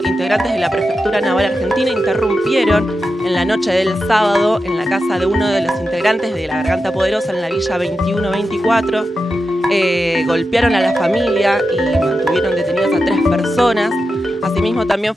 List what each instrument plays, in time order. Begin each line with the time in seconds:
Already playing: balafon F4 G4
0.05 balafon C4, calabash thump
0.24 balafon F5, calabash click
0.31 balafon G5
0.39 balafon D5, calabash click
0.48 balafon E5
0.58 balafon F5
0.64 balafon G5
0.72 balafon G4 D5
0.81 balafon E5
0.91 balafon F5
0.98 balafon G5
1.05 balafon A4
1.14 balafon B4
1.23 balafon C4 C5
1.30 balafon B4
1.38 balafon D5, calabash thump, calabash click
1.47 balafon C5
1.56 balafon B4
1.64 balafon A4
1.71 balafon C5, calabash click
1.80 balafon B4
1.89 balafon A4, calabash click
1.96 balafon G4
2.04 balafon B4
2.13 balafon A4
2.23 balafon G4
2.30 balafon F4
2.37 balafon A4
2.46 balafon G4
2.56 balafon E4
2.63 balafon D4
2.70 balafon F3, calabash thump
2.88 balafon A4, calabash click
3.02 balafon F4, calabash click
3.20 balafon F4
3.35 balafon C4
3.54 balafon F4
3.87 balafon F3
4.01 balafon A4, calabash thump, calabash click
4.20 balafon F4
4.35 balafon F4, calabash click
4.54 calabash click
4.68 balafon F4
4.86 balafon C4
5.01 balafon F4
5.20 balafon G4
5.34 balafon C4, calabash thump
5.53 balafon E5
5.68 balafon C5, calabash click
5.86 balafon C5
6.00 balafon G4, calabash click
6.19 balafon C5, calabash click
6.51 balafon C4
6.66 balafon E5, calabash thump, calabash click
6.86 balafon C5, calabash click
7.00 balafon C5
7.18 balafon C5, calabash click
7.32 balafon C5, calabash click
7.51 balafon G4, calabash click
7.66 balafon C5
7.84 balafon D5
7.99 balafon F3, calabash thump
8.17 balafon A4, calabash click
8.32 balafon G4, calabash click
8.51 balafon F4
8.64 balafon C4
8.83 balafon G4
8.98 balafon A4
9.16 balafon F3
9.31 balafon F4, calabash thump, calabash click
9.49 balafon F4
9.64 balafon F4, calabash click
9.82 balafon G4, calabash click
10.15 balafon C4
10.29 balafon A4
10.62 balafon C4, calabash thump
10.70 balafon F5
10.81 balafon E5, calabash click
10.88 balafon D5
10.95 balafon C5, calabash click
11.04 balafon E5
11.14 balafon D5
11.20 balafon C5
11.27 balafon G4 B4
11.36 balafon D5
11.45 balafon C5
11.53 balafon B4
11.59 balafon A4
11.69 balafon B4
11.78 balafon C4 C5
11.86 balafon D5
11.93 balafon E5, calabash thump, calabash click
12.02 balafon G4
12.11 balafon A4
12.19 balafon B4
12.27 balafon C5, calabash click
12.36 balafon A4
12.45 balafon B4, calabash click
12.52 balafon C5
12.59 balafon D5
12.69 balafon C5
12.77 balafon G4 D5
12.85 balafon D4
12.92 balafon E4
13.01 balafon C4
13.11 balafon D4
13.18 balafon E4
13.25 balafon F3, calabash thump
13.44 balafon A4, calabash click
13.58 balafon G4, calabash click
13.77 balafon F4
13.91 balafon C4
14.09 balafon G4
14.25 balafon A4
14.43 balafon F3
14.57 balafon F4, calabash thump, calabash click
14.76 balafon F4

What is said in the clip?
integrantes de la Prefectura Naval Argentina interrumpieron en la noche del sábado en la casa de uno de los integrantes de la Garganta Poderosa en la Villa 2124. Eh, golpearon a la familia y mantuvieron detenidos a tres personas. Asimismo, también